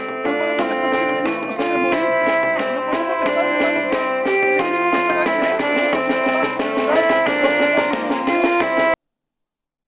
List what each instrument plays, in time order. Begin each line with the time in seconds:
Already playing: steel-string acoustic guitar C3 F3 A3, cello C4
0.08 floor tom
0.24 fingered electric bass D2, steel-string acoustic guitar D3 F4, cello D4, floor tom
0.59 cello C4, steel-string acoustic guitar F4, kick, snare, floor tom, mid tom
0.92 fingered electric bass A1, steel-string acoustic guitar F4, snare
1.09 floor tom
1.24 steel-string acoustic guitar E3, cello A3, kick, snare
1.43 floor tom
1.58 fingered electric bass D2, steel-string acoustic guitar D3, cello F4, snare
1.75 fingered electric bass C2, floor tom
1.91 fingered electric bass C2, twelve-string acoustic guitar C3 E3 G3 C4 E4 C5, cello E4, kick, snare, floor tom
2.26 twelve-string acoustic guitar C4 E4 C5, snare
2.42 twelve-string acoustic guitar G3 C4 E4 C5, floor tom
2.58 twelve-string acoustic guitar C3 E3 G3 C4 E4 C5, cello C4, kick, snare, mid tom
2.76 twelve-string acoustic guitar G3 C4 E4 C5
2.93 cello E4, snare, floor tom
3.09 twelve-string acoustic guitar G3 C4 E4 C5
3.26 fingered electric bass C2, cello D4, kick, snare, floor tom
3.43 twelve-string acoustic guitar G3 C4 E4 C5
3.58 fingered electric bass G2, twelve-string acoustic guitar G3 C4 E4 C5, snare
3.75 twelve-string acoustic guitar G3 C4 E4 C5, floor tom
3.92 twelve-string acoustic guitar C3 E3 G3 C4 E4 C5, cello C4, kick, snare
4.25 twelve-string acoustic guitar G3 C4 E4 C5, cello G4, snare
4.43 floor tom
4.59 fingered electric bass F2, twelve-string acoustic guitar F3 A3 C4 A4, cello F4, kick, snare, floor tom
4.93 twelve-string acoustic guitar A3 C4 E4 A4, snare
5.09 twelve-string acoustic guitar C4 E4 A4, floor tom
5.26 twelve-string acoustic guitar F3 A3 C4 E4 A4, cello E4, kick, snare, mid tom
5.42 twelve-string acoustic guitar C4 E4 A4, snare
5.59 cello D4, snare, floor tom
5.76 twelve-string acoustic guitar C4 E4 A4, snare
5.93 fingered electric bass F2, cello C4, kick, snare, floor tom
6.09 twelve-string acoustic guitar C4 E4 A4, snare
6.26 fingered electric bass C2, twelve-string acoustic guitar A3 C4 E4 A4, snare
6.43 twelve-string acoustic guitar C4 E4 A4, snare, floor tom
6.59 twelve-string acoustic guitar F3 A3 C4 E4 A4, cello A3, kick, snare
6.77 snare
6.92 twelve-string acoustic guitar A3 C4 E4 A4, cello E4, snare
7.09 twelve-string acoustic guitar C4 E4 A4, snare, floor tom
7.25 fingered electric bass A#1, twelve-string acoustic guitar A#2 D3 A#3 C4 F4 A#4, cello D4, kick, snare, floor tom
7.43 snare
7.60 twelve-string acoustic guitar A#3 C4 F4 A#4, snare
7.77 twelve-string acoustic guitar A#3 C4 F4 A#4, snare, floor tom
7.92 twelve-string acoustic guitar A#2 D3 A#3 C4 F4 A#4, cello A#3, kick, snare, mid tom
8.10 twelve-string acoustic guitar A#3 C4 F4 A#4, snare
8.27 cello F4, snare, floor tom
8.44 twelve-string acoustic guitar A#3 C4 F4 A#4, snare
8.60 fingered electric bass C2, twelve-string acoustic guitar C3 E3 G3 C4 E4 C5, cello E4, kick, snare, floor tom
8.77 twelve-string acoustic guitar G3 C4 E4 C5, snare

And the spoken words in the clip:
No podemos dejar que el enemigo nos atemorice. No podemos dejar, hermano, que el enemigo nos haga creer que somos incapaces de lograr los propósitos de Dios.